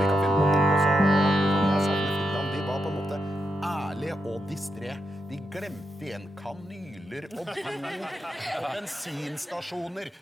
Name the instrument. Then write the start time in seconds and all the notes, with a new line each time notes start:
tanpura
Already playing: G2 D3 G3
0.37 D3
0.99 G3
1.62 G3